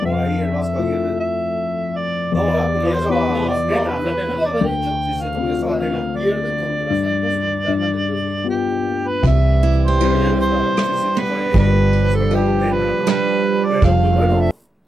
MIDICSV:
0, 0, Header, 1, 7, 480
1, 0, Start_track
1, 0, Key_signature, 0, "major"
1, 0, Tempo, 768246
1, 10, Time_signature, 3, 2, 24, 8
1, 7210, Tempo, 760456
1, 9084, End_track
2, 0, Start_track
2, 0, Title_t, "Harmonica"
2, 0, Program_c, 0, 22
2, 33, Note_on_c, 0, 77, 59
2, 271, Note_off_c, 0, 77, 0
2, 271, Note_on_c, 0, 76, 59
2, 385, Note_off_c, 0, 76, 0
2, 385, Note_on_c, 0, 76, 56
2, 744, Note_off_c, 0, 76, 0
2, 749, Note_on_c, 0, 76, 60
2, 1230, Note_on_c, 0, 74, 56
2, 1240, Note_off_c, 0, 76, 0
2, 1461, Note_off_c, 0, 74, 0
2, 1464, Note_on_c, 0, 74, 58
2, 1831, Note_on_c, 0, 72, 51
2, 1841, Note_off_c, 0, 74, 0
2, 1938, Note_off_c, 0, 72, 0
2, 1942, Note_on_c, 0, 71, 54
2, 2163, Note_off_c, 0, 71, 0
2, 2177, Note_on_c, 0, 74, 53
2, 2424, Note_on_c, 0, 71, 55
2, 2434, Note_off_c, 0, 74, 0
2, 2783, Note_on_c, 0, 74, 56
2, 2792, Note_off_c, 0, 71, 0
2, 2912, Note_on_c, 0, 79, 69
2, 2922, Note_off_c, 0, 74, 0
2, 3257, Note_on_c, 0, 77, 58
2, 3267, Note_off_c, 0, 79, 0
2, 3507, Note_off_c, 0, 77, 0
2, 3612, Note_on_c, 0, 77, 57
2, 3850, Note_on_c, 0, 74, 57
2, 3859, Note_off_c, 0, 77, 0
2, 5289, Note_off_c, 0, 74, 0
2, 5305, Note_on_c, 0, 67, 55
2, 5675, Note_on_c, 0, 71, 51
2, 5685, Note_off_c, 0, 67, 0
2, 5784, Note_off_c, 0, 71, 0
2, 5789, Note_on_c, 0, 76, 72
2, 6117, Note_off_c, 0, 76, 0
2, 6153, Note_on_c, 0, 72, 67
2, 6479, Note_off_c, 0, 72, 0
2, 6502, Note_on_c, 0, 72, 76
2, 6994, Note_on_c, 0, 71, 69
2, 7003, Note_off_c, 0, 72, 0
2, 7223, Note_off_c, 0, 71, 0
2, 7243, Note_on_c, 0, 71, 78
2, 7596, Note_on_c, 0, 69, 66
2, 7606, Note_off_c, 0, 71, 0
2, 7721, Note_on_c, 0, 67, 65
2, 7730, Note_off_c, 0, 69, 0
2, 7958, Note_on_c, 0, 71, 70
2, 7968, Note_off_c, 0, 67, 0
2, 8185, Note_off_c, 0, 71, 0
2, 8194, Note_on_c, 0, 71, 75
2, 8541, Note_on_c, 0, 74, 68
2, 8550, Note_off_c, 0, 71, 0
2, 8656, Note_off_c, 0, 74, 0
2, 8665, Note_on_c, 0, 77, 93
2, 9018, Note_on_c, 0, 76, 80
2, 9027, Note_off_c, 0, 77, 0
2, 9084, Note_off_c, 0, 76, 0
2, 9084, End_track
3, 0, Start_track
3, 0, Title_t, "Steel-string acoustic guitar"
3, 0, Program_c, 1, 25
3, 6016, Note_on_c, 1, 64, 44
3, 6172, Note_on_c, 1, 67, 39
3, 6977, Note_on_c, 1, 59, 43
3, 7430, Note_off_c, 1, 59, 0
3, 7431, Note_off_c, 1, 64, 0
3, 7569, Note_off_c, 1, 67, 0
3, 8175, Note_on_c, 1, 55, 59
3, 8867, Note_off_c, 1, 55, 0
3, 9084, End_track
4, 0, Start_track
4, 0, Title_t, "Grand piano"
4, 0, Program_c, 2, 0
4, 0, Control_c, 2, 64, 127
4, 13, Note_on_c, 2, 41, 45
4, 17, Control_c, 2, 64, 0
4, 131, Control_c, 2, 64, 127
4, 486, Note_on_c, 2, 57, 30
4, 488, Note_on_c, 2, 65, 35
4, 489, Note_on_c, 2, 64, 29
4, 961, Note_off_c, 2, 57, 0
4, 962, Note_off_c, 2, 64, 0
4, 962, Note_off_c, 2, 65, 0
4, 1439, Note_off_c, 2, 41, 0
4, 1450, Note_on_c, 2, 40, 44
4, 1472, Control_c, 2, 64, 0
4, 1599, Control_c, 2, 64, 127
4, 1929, Note_on_c, 2, 64, 29
4, 1930, Note_on_c, 2, 59, 31
4, 1937, Note_on_c, 2, 67, 35
4, 2397, Note_off_c, 2, 59, 0
4, 2397, Note_off_c, 2, 64, 0
4, 2401, Note_off_c, 2, 67, 0
4, 2861, Note_off_c, 2, 40, 0
4, 2879, Note_on_c, 2, 38, 49
4, 2900, Control_c, 2, 64, 0
4, 2997, Control_c, 2, 64, 127
4, 3355, Note_on_c, 2, 60, 33
4, 3358, Note_on_c, 2, 62, 29
4, 3363, Note_on_c, 2, 65, 37
4, 3821, Note_off_c, 2, 60, 0
4, 3823, Note_off_c, 2, 62, 0
4, 3826, Note_off_c, 2, 65, 0
4, 4288, Note_off_c, 2, 38, 0
4, 4312, Note_on_c, 2, 43, 44
4, 4329, Control_c, 2, 64, 0
4, 4423, Control_c, 2, 64, 127
4, 4782, Note_off_c, 2, 43, 0
4, 4797, Note_on_c, 2, 43, 46
4, 4809, Control_c, 2, 64, 0
4, 4928, Control_c, 2, 64, 127
4, 5274, Note_on_c, 2, 59, 30
4, 5274, Note_on_c, 2, 65, 29
4, 5278, Note_on_c, 2, 67, 34
4, 5745, Note_off_c, 2, 43, 0
4, 5751, Note_off_c, 2, 59, 0
4, 5751, Note_off_c, 2, 65, 0
4, 5753, Note_off_c, 2, 67, 0
4, 5764, Note_on_c, 2, 48, 49
4, 5778, Control_c, 2, 64, 0
4, 5872, Control_c, 2, 64, 127
4, 6248, Note_on_c, 2, 55, 37
4, 6251, Note_on_c, 2, 64, 45
4, 6253, Note_on_c, 2, 60, 35
4, 6717, Note_off_c, 2, 55, 0
4, 6719, Note_off_c, 2, 60, 0
4, 6719, Note_off_c, 2, 64, 0
4, 7185, Note_off_c, 2, 48, 0
4, 7216, Note_on_c, 2, 55, 54
4, 7220, Control_c, 2, 64, 0
4, 7325, Control_c, 2, 64, 127
4, 7690, Note_on_c, 2, 65, 42
4, 7695, Note_on_c, 2, 67, 36
4, 7695, Note_on_c, 2, 71, 46
4, 8157, Note_off_c, 2, 65, 0
4, 8159, Note_off_c, 2, 67, 0
4, 8159, Note_off_c, 2, 71, 0
4, 8628, Note_off_c, 2, 55, 0
4, 8654, Note_on_c, 2, 53, 54
4, 8661, Control_c, 2, 64, 0
4, 8763, Control_c, 2, 64, 127
4, 9084, Note_off_c, 2, 53, 0
4, 9084, End_track
5, 0, Start_track
5, 0, Title_t, "Harmonium"
5, 0, Program_c, 3, 20
5, 5764, Note_on_c, 3, 52, 60
5, 5767, Note_on_c, 3, 55, 52
5, 5769, Note_on_c, 3, 67, 66
5, 7195, Note_off_c, 3, 52, 0
5, 7208, Note_on_c, 3, 53, 61
5, 7208, Note_on_c, 3, 62, 54
5, 8624, Note_off_c, 3, 55, 0
5, 8625, Note_off_c, 3, 67, 0
5, 8642, Note_on_c, 3, 57, 60
5, 8642, Note_on_c, 3, 69, 75
5, 8645, Note_on_c, 3, 60, 61
5, 9084, Note_off_c, 3, 53, 0
5, 9084, Note_off_c, 3, 57, 0
5, 9084, Note_off_c, 3, 60, 0
5, 9084, Note_off_c, 3, 62, 0
5, 9084, Note_off_c, 3, 69, 0
5, 9084, End_track
6, 0, Start_track
6, 0, Title_t, "Fingered electric bass"
6, 0, Program_c, 4, 33
6, 5768, Note_on_c, 4, 36, 74
6, 6630, Note_off_c, 4, 36, 0
6, 7211, Note_on_c, 4, 31, 72
6, 8070, Note_off_c, 4, 31, 0
6, 8652, Note_on_c, 4, 29, 82
6, 9084, Note_off_c, 4, 29, 0
6, 9084, End_track
7, 0, Start_track
7, 0, Title_t, "Drums"
7, 5769, Note_on_c, 9, 51, 42
7, 5770, Note_on_c, 9, 36, 67
7, 5832, Note_off_c, 9, 36, 0
7, 5832, Note_off_c, 9, 51, 0
7, 6249, Note_on_c, 9, 51, 44
7, 6312, Note_off_c, 9, 51, 0
7, 6728, Note_on_c, 9, 51, 43
7, 6734, Note_on_c, 9, 37, 60
7, 6790, Note_off_c, 9, 51, 0
7, 6797, Note_off_c, 9, 37, 0
7, 7210, Note_on_c, 9, 51, 38
7, 7212, Note_on_c, 9, 36, 71
7, 7273, Note_off_c, 9, 51, 0
7, 7275, Note_off_c, 9, 36, 0
7, 7454, Note_on_c, 9, 51, 35
7, 7517, Note_off_c, 9, 51, 0
7, 7693, Note_on_c, 9, 51, 39
7, 7756, Note_off_c, 9, 51, 0
7, 8174, Note_on_c, 9, 51, 43
7, 8180, Note_on_c, 9, 37, 60
7, 8237, Note_off_c, 9, 51, 0
7, 8244, Note_off_c, 9, 37, 0
7, 8648, Note_on_c, 9, 51, 39
7, 8651, Note_on_c, 9, 36, 73
7, 8711, Note_off_c, 9, 51, 0
7, 8714, Note_off_c, 9, 36, 0
7, 9084, End_track
0, 0, End_of_file